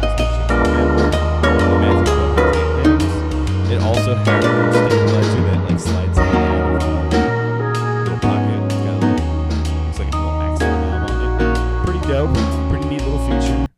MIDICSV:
0, 0, Header, 1, 5, 480
1, 0, Start_track
1, 0, Key_signature, -6, "minor"
1, 0, Tempo, 474308
1, 656, Time_signature, 4, 2, 24, 8
1, 13824, End_track
2, 0, Start_track
2, 0, Title_t, "Hollow-body jazz guitar"
2, 0, Program_c, 0, 26
2, 28, Note_on_c, 0, 75, 81
2, 180, Note_off_c, 0, 75, 0
2, 196, Note_on_c, 0, 75, 91
2, 504, Note_off_c, 0, 75, 0
2, 504, Note_on_c, 0, 74, 81
2, 977, Note_off_c, 0, 74, 0
2, 1148, Note_on_c, 0, 75, 79
2, 1447, Note_off_c, 0, 75, 0
2, 1455, Note_on_c, 0, 73, 95
2, 1627, Note_off_c, 0, 73, 0
2, 1627, Note_on_c, 0, 74, 87
2, 1925, Note_off_c, 0, 74, 0
2, 1937, Note_on_c, 0, 65, 54
2, 2096, Note_off_c, 0, 65, 0
2, 2096, Note_on_c, 0, 68, 81
2, 2399, Note_off_c, 0, 68, 0
2, 2405, Note_on_c, 0, 71, 99
2, 2574, Note_off_c, 0, 71, 0
2, 2574, Note_on_c, 0, 70, 80
2, 2877, Note_off_c, 0, 70, 0
2, 2880, Note_on_c, 0, 63, 94
2, 2979, Note_off_c, 0, 63, 0
2, 4017, Note_on_c, 0, 75, 88
2, 4317, Note_off_c, 0, 75, 0
2, 4322, Note_on_c, 0, 73, 93
2, 4479, Note_off_c, 0, 73, 0
2, 4493, Note_on_c, 0, 74, 97
2, 4794, Note_off_c, 0, 74, 0
2, 4802, Note_on_c, 0, 71, 92
2, 4958, Note_off_c, 0, 71, 0
2, 4967, Note_on_c, 0, 70, 78
2, 5271, Note_off_c, 0, 70, 0
2, 5282, Note_on_c, 0, 68, 83
2, 5726, Note_off_c, 0, 68, 0
2, 6403, Note_on_c, 0, 51, 55
2, 6406, Note_on_c, 0, 58, 56
2, 6412, Note_on_c, 0, 61, 53
2, 6415, Note_on_c, 0, 66, 60
2, 7136, Note_off_c, 0, 51, 0
2, 7137, Note_off_c, 0, 58, 0
2, 7140, Note_off_c, 0, 61, 0
2, 7142, Note_off_c, 0, 66, 0
2, 7201, Note_on_c, 0, 51, 62
2, 7206, Note_on_c, 0, 58, 65
2, 7209, Note_on_c, 0, 61, 67
2, 7216, Note_on_c, 0, 66, 63
2, 7347, Note_off_c, 0, 51, 0
2, 7349, Note_off_c, 0, 58, 0
2, 7351, Note_off_c, 0, 61, 0
2, 7354, Note_off_c, 0, 66, 0
2, 8327, Note_on_c, 0, 54, 58
2, 8332, Note_on_c, 0, 59, 60
2, 8336, Note_on_c, 0, 63, 68
2, 9061, Note_off_c, 0, 54, 0
2, 9063, Note_off_c, 0, 59, 0
2, 9065, Note_off_c, 0, 63, 0
2, 9123, Note_on_c, 0, 54, 65
2, 9128, Note_on_c, 0, 59, 69
2, 9135, Note_on_c, 0, 63, 63
2, 9270, Note_off_c, 0, 54, 0
2, 9273, Note_off_c, 0, 59, 0
2, 9276, Note_off_c, 0, 63, 0
2, 10731, Note_on_c, 0, 51, 56
2, 10737, Note_on_c, 0, 58, 61
2, 10740, Note_on_c, 0, 61, 66
2, 10746, Note_on_c, 0, 66, 61
2, 11017, Note_off_c, 0, 51, 0
2, 11020, Note_off_c, 0, 58, 0
2, 11021, Note_off_c, 0, 61, 0
2, 11024, Note_off_c, 0, 66, 0
2, 11531, Note_on_c, 0, 51, 62
2, 11536, Note_on_c, 0, 58, 61
2, 11542, Note_on_c, 0, 61, 62
2, 11545, Note_on_c, 0, 66, 59
2, 11678, Note_off_c, 0, 51, 0
2, 11680, Note_off_c, 0, 58, 0
2, 11684, Note_off_c, 0, 61, 0
2, 11685, Note_off_c, 0, 66, 0
2, 13463, Note_on_c, 0, 51, 43
2, 13467, Note_on_c, 0, 58, 44
2, 13470, Note_on_c, 0, 61, 48
2, 13473, Note_on_c, 0, 66, 50
2, 13824, Note_off_c, 0, 51, 0
2, 13824, Note_off_c, 0, 58, 0
2, 13824, Note_off_c, 0, 61, 0
2, 13824, Note_off_c, 0, 66, 0
2, 13824, End_track
3, 0, Start_track
3, 0, Title_t, "Tonewheel organ"
3, 0, Program_c, 1, 16
3, 496, Note_on_c, 1, 56, 71
3, 499, Note_on_c, 1, 62, 70
3, 502, Note_on_c, 1, 59, 75
3, 507, Note_on_c, 1, 65, 72
3, 509, Note_on_c, 1, 70, 79
3, 1103, Note_off_c, 1, 56, 0
3, 1105, Note_off_c, 1, 62, 0
3, 1106, Note_off_c, 1, 59, 0
3, 1109, Note_off_c, 1, 65, 0
3, 1109, Note_off_c, 1, 70, 0
3, 1442, Note_on_c, 1, 56, 77
3, 1445, Note_on_c, 1, 59, 69
3, 1448, Note_on_c, 1, 62, 75
3, 1455, Note_on_c, 1, 65, 66
3, 1455, Note_on_c, 1, 70, 85
3, 2054, Note_off_c, 1, 56, 0
3, 2056, Note_off_c, 1, 59, 0
3, 2057, Note_off_c, 1, 62, 0
3, 2060, Note_off_c, 1, 70, 0
3, 2061, Note_off_c, 1, 65, 0
3, 2396, Note_on_c, 1, 54, 81
3, 2396, Note_on_c, 1, 61, 68
3, 2403, Note_on_c, 1, 63, 70
3, 2404, Note_on_c, 1, 65, 69
3, 2404, Note_on_c, 1, 70, 87
3, 2547, Note_off_c, 1, 54, 0
3, 2547, Note_off_c, 1, 61, 0
3, 2551, Note_off_c, 1, 63, 0
3, 2551, Note_off_c, 1, 65, 0
3, 2552, Note_off_c, 1, 70, 0
3, 4317, Note_on_c, 1, 56, 82
3, 4323, Note_on_c, 1, 71, 67
3, 4324, Note_on_c, 1, 62, 68
3, 4328, Note_on_c, 1, 65, 71
3, 4330, Note_on_c, 1, 70, 79
3, 4928, Note_off_c, 1, 56, 0
3, 4931, Note_off_c, 1, 62, 0
3, 4931, Note_off_c, 1, 71, 0
3, 4933, Note_off_c, 1, 65, 0
3, 4934, Note_off_c, 1, 70, 0
3, 6240, Note_on_c, 1, 54, 80
3, 6244, Note_on_c, 1, 61, 65
3, 6250, Note_on_c, 1, 63, 67
3, 6256, Note_on_c, 1, 70, 81
3, 6409, Note_off_c, 1, 61, 0
3, 6421, Note_on_c, 1, 61, 73
3, 6850, Note_off_c, 1, 54, 0
3, 6855, Note_off_c, 1, 63, 0
3, 6858, Note_off_c, 1, 70, 0
3, 6905, Note_off_c, 1, 61, 0
3, 6906, Note_on_c, 1, 63, 76
3, 7043, Note_off_c, 1, 63, 0
3, 7214, Note_on_c, 1, 70, 86
3, 7687, Note_on_c, 1, 68, 107
3, 7701, Note_off_c, 1, 70, 0
3, 8170, Note_on_c, 1, 66, 74
3, 8178, Note_off_c, 1, 68, 0
3, 8242, Note_off_c, 1, 66, 0
3, 8337, Note_on_c, 1, 61, 68
3, 9253, Note_off_c, 1, 61, 0
3, 10252, Note_on_c, 1, 63, 92
3, 10698, Note_off_c, 1, 63, 0
3, 10732, Note_on_c, 1, 68, 92
3, 10875, Note_off_c, 1, 68, 0
3, 11056, Note_on_c, 1, 66, 98
3, 11513, Note_off_c, 1, 66, 0
3, 11525, Note_on_c, 1, 66, 81
3, 12150, Note_off_c, 1, 66, 0
3, 12156, Note_on_c, 1, 62, 59
3, 12168, Note_on_c, 1, 63, 78
3, 12186, Note_off_c, 1, 62, 0
3, 12270, Note_off_c, 1, 63, 0
3, 12406, Note_on_c, 1, 60, 50
3, 12488, Note_on_c, 1, 61, 69
3, 12496, Note_off_c, 1, 60, 0
3, 13824, Note_off_c, 1, 61, 0
3, 13824, End_track
4, 0, Start_track
4, 0, Title_t, "Tonewheel organ"
4, 0, Program_c, 2, 16
4, 0, Note_on_c, 2, 32, 91
4, 166, Note_off_c, 2, 32, 0
4, 175, Note_on_c, 2, 34, 83
4, 640, Note_off_c, 2, 34, 0
4, 654, Note_on_c, 2, 38, 75
4, 1119, Note_off_c, 2, 38, 0
4, 1132, Note_on_c, 2, 39, 90
4, 1597, Note_off_c, 2, 39, 0
4, 1608, Note_on_c, 2, 41, 96
4, 2074, Note_off_c, 2, 41, 0
4, 2081, Note_on_c, 2, 38, 87
4, 2549, Note_off_c, 2, 38, 0
4, 2561, Note_on_c, 2, 39, 79
4, 3029, Note_off_c, 2, 39, 0
4, 3041, Note_on_c, 2, 41, 94
4, 3198, Note_on_c, 2, 39, 55
4, 3199, Note_off_c, 2, 41, 0
4, 3355, Note_on_c, 2, 37, 66
4, 3362, Note_off_c, 2, 39, 0
4, 3508, Note_off_c, 2, 37, 0
4, 3513, Note_on_c, 2, 42, 86
4, 3983, Note_off_c, 2, 42, 0
4, 3999, Note_on_c, 2, 44, 87
4, 4466, Note_off_c, 2, 44, 0
4, 4479, Note_on_c, 2, 46, 72
4, 4945, Note_off_c, 2, 46, 0
4, 4954, Note_on_c, 2, 44, 94
4, 5423, Note_off_c, 2, 44, 0
4, 5439, Note_on_c, 2, 42, 88
4, 5734, Note_off_c, 2, 42, 0
4, 5751, Note_on_c, 2, 42, 39
4, 5834, Note_off_c, 2, 42, 0
4, 5917, Note_on_c, 2, 41, 84
4, 6384, Note_off_c, 2, 41, 0
4, 6397, Note_on_c, 2, 39, 73
4, 7319, Note_off_c, 2, 39, 0
4, 7362, Note_on_c, 2, 46, 74
4, 8283, Note_off_c, 2, 46, 0
4, 8321, Note_on_c, 2, 44, 71
4, 9245, Note_off_c, 2, 44, 0
4, 9286, Note_on_c, 2, 39, 79
4, 10045, Note_off_c, 2, 39, 0
4, 10082, Note_on_c, 2, 37, 58
4, 10236, Note_off_c, 2, 37, 0
4, 10246, Note_on_c, 2, 39, 73
4, 11170, Note_off_c, 2, 39, 0
4, 11212, Note_on_c, 2, 34, 81
4, 11971, Note_off_c, 2, 34, 0
4, 12014, Note_on_c, 2, 38, 58
4, 12166, Note_off_c, 2, 38, 0
4, 12178, Note_on_c, 2, 39, 70
4, 12935, Note_off_c, 2, 39, 0
4, 12974, Note_on_c, 2, 39, 36
4, 13056, Note_off_c, 2, 39, 0
4, 13144, Note_on_c, 2, 34, 73
4, 13824, Note_off_c, 2, 34, 0
4, 13824, End_track
5, 0, Start_track
5, 0, Title_t, "Drums"
5, 177, Note_on_c, 9, 44, 52
5, 177, Note_on_c, 9, 51, 70
5, 279, Note_off_c, 9, 44, 0
5, 279, Note_off_c, 9, 51, 0
5, 491, Note_on_c, 9, 51, 50
5, 592, Note_off_c, 9, 51, 0
5, 653, Note_on_c, 9, 51, 67
5, 754, Note_off_c, 9, 51, 0
5, 976, Note_on_c, 9, 38, 46
5, 1077, Note_off_c, 9, 38, 0
5, 1135, Note_on_c, 9, 44, 60
5, 1135, Note_on_c, 9, 51, 70
5, 1236, Note_off_c, 9, 44, 0
5, 1236, Note_off_c, 9, 51, 0
5, 1449, Note_on_c, 9, 51, 49
5, 1550, Note_off_c, 9, 51, 0
5, 1610, Note_on_c, 9, 51, 66
5, 1711, Note_off_c, 9, 51, 0
5, 2082, Note_on_c, 9, 44, 67
5, 2082, Note_on_c, 9, 51, 81
5, 2183, Note_off_c, 9, 44, 0
5, 2183, Note_off_c, 9, 51, 0
5, 2561, Note_on_c, 9, 51, 67
5, 2662, Note_off_c, 9, 51, 0
5, 3033, Note_on_c, 9, 44, 64
5, 3033, Note_on_c, 9, 51, 69
5, 3134, Note_off_c, 9, 44, 0
5, 3134, Note_off_c, 9, 51, 0
5, 3352, Note_on_c, 9, 51, 49
5, 3453, Note_off_c, 9, 51, 0
5, 3511, Note_on_c, 9, 51, 63
5, 3612, Note_off_c, 9, 51, 0
5, 3677, Note_on_c, 9, 38, 28
5, 3779, Note_off_c, 9, 38, 0
5, 3832, Note_on_c, 9, 38, 42
5, 3933, Note_off_c, 9, 38, 0
5, 3986, Note_on_c, 9, 44, 55
5, 3986, Note_on_c, 9, 51, 66
5, 4087, Note_off_c, 9, 44, 0
5, 4087, Note_off_c, 9, 51, 0
5, 4302, Note_on_c, 9, 51, 54
5, 4403, Note_off_c, 9, 51, 0
5, 4467, Note_on_c, 9, 51, 68
5, 4569, Note_off_c, 9, 51, 0
5, 4788, Note_on_c, 9, 51, 48
5, 4793, Note_on_c, 9, 38, 41
5, 4889, Note_off_c, 9, 51, 0
5, 4894, Note_off_c, 9, 38, 0
5, 4953, Note_on_c, 9, 44, 61
5, 4958, Note_on_c, 9, 38, 56
5, 5054, Note_off_c, 9, 44, 0
5, 5059, Note_off_c, 9, 38, 0
5, 5118, Note_on_c, 9, 38, 59
5, 5219, Note_off_c, 9, 38, 0
5, 5279, Note_on_c, 9, 38, 72
5, 5380, Note_off_c, 9, 38, 0
5, 5442, Note_on_c, 9, 48, 73
5, 5543, Note_off_c, 9, 48, 0
5, 5599, Note_on_c, 9, 48, 73
5, 5700, Note_off_c, 9, 48, 0
5, 5761, Note_on_c, 9, 48, 89
5, 5862, Note_off_c, 9, 48, 0
5, 5923, Note_on_c, 9, 44, 61
5, 5928, Note_on_c, 9, 38, 56
5, 6024, Note_off_c, 9, 44, 0
5, 6029, Note_off_c, 9, 38, 0
5, 6241, Note_on_c, 9, 36, 81
5, 6242, Note_on_c, 9, 49, 80
5, 6342, Note_off_c, 9, 36, 0
5, 6343, Note_off_c, 9, 49, 0
5, 6882, Note_on_c, 9, 44, 52
5, 6882, Note_on_c, 9, 51, 59
5, 6983, Note_off_c, 9, 44, 0
5, 6983, Note_off_c, 9, 51, 0
5, 7195, Note_on_c, 9, 51, 61
5, 7200, Note_on_c, 9, 38, 69
5, 7296, Note_off_c, 9, 51, 0
5, 7301, Note_off_c, 9, 38, 0
5, 7837, Note_on_c, 9, 44, 44
5, 7837, Note_on_c, 9, 51, 62
5, 7938, Note_off_c, 9, 44, 0
5, 7938, Note_off_c, 9, 51, 0
5, 8154, Note_on_c, 9, 51, 41
5, 8255, Note_off_c, 9, 51, 0
5, 8319, Note_on_c, 9, 51, 53
5, 8420, Note_off_c, 9, 51, 0
5, 8802, Note_on_c, 9, 44, 52
5, 8802, Note_on_c, 9, 51, 60
5, 8903, Note_off_c, 9, 44, 0
5, 8903, Note_off_c, 9, 51, 0
5, 9122, Note_on_c, 9, 51, 41
5, 9223, Note_off_c, 9, 51, 0
5, 9284, Note_on_c, 9, 51, 53
5, 9385, Note_off_c, 9, 51, 0
5, 9604, Note_on_c, 9, 38, 43
5, 9706, Note_off_c, 9, 38, 0
5, 9763, Note_on_c, 9, 44, 50
5, 9763, Note_on_c, 9, 51, 59
5, 9864, Note_off_c, 9, 44, 0
5, 9864, Note_off_c, 9, 51, 0
5, 10082, Note_on_c, 9, 51, 41
5, 10183, Note_off_c, 9, 51, 0
5, 10242, Note_on_c, 9, 51, 58
5, 10344, Note_off_c, 9, 51, 0
5, 10728, Note_on_c, 9, 44, 51
5, 10728, Note_on_c, 9, 51, 61
5, 10829, Note_off_c, 9, 44, 0
5, 10829, Note_off_c, 9, 51, 0
5, 11210, Note_on_c, 9, 51, 53
5, 11311, Note_off_c, 9, 51, 0
5, 11689, Note_on_c, 9, 44, 52
5, 11689, Note_on_c, 9, 51, 60
5, 11790, Note_off_c, 9, 44, 0
5, 11790, Note_off_c, 9, 51, 0
5, 12009, Note_on_c, 9, 51, 42
5, 12111, Note_off_c, 9, 51, 0
5, 12173, Note_on_c, 9, 51, 54
5, 12274, Note_off_c, 9, 51, 0
5, 12494, Note_on_c, 9, 51, 54
5, 12499, Note_on_c, 9, 38, 72
5, 12595, Note_off_c, 9, 51, 0
5, 12600, Note_off_c, 9, 38, 0
5, 12660, Note_on_c, 9, 44, 59
5, 12761, Note_off_c, 9, 44, 0
5, 12975, Note_on_c, 9, 51, 40
5, 13076, Note_off_c, 9, 51, 0
5, 13144, Note_on_c, 9, 51, 56
5, 13245, Note_off_c, 9, 51, 0
5, 13621, Note_on_c, 9, 44, 46
5, 13621, Note_on_c, 9, 51, 62
5, 13722, Note_off_c, 9, 44, 0
5, 13722, Note_off_c, 9, 51, 0
5, 13824, End_track
0, 0, End_of_file